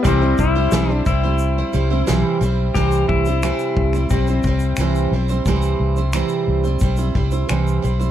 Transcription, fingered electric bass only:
\new Staff \with { instrumentName = "Fingered electric bass" } { \clef bass \time 4/4 \key c \lydian \tempo 4 = 89 c,8 c,8 b,,8 c,4 c,8 b,,16 r16 b,,8 | c,8 c,8. r16 c,8 b,,8 c,8 c,8 b,,8 | c,8 c,8. r16 c,8 b,,8 c,8 c,8 b,,8 | }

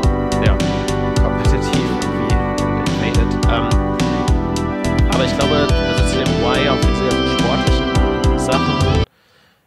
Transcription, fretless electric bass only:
\new Staff \with { instrumentName = "Fretless electric bass" } { \clef bass \time 4/4 \key g \major \tempo 4 = 106 g,,8 g,,8 g,,8 g,,8 g,,8 g,,8 b,,8 fis,,8 | g,,8 g,,8 g,,8 g,,8 g,,8 g,,8 b,,8 e,,8~ | e,,8 e,,8 e,,8 e,,8 e,,8 e,,8 e,,8 b,,8 | c,8 c,8 c,8 c,8 c,8 c,8 e,8 aes,,8 | }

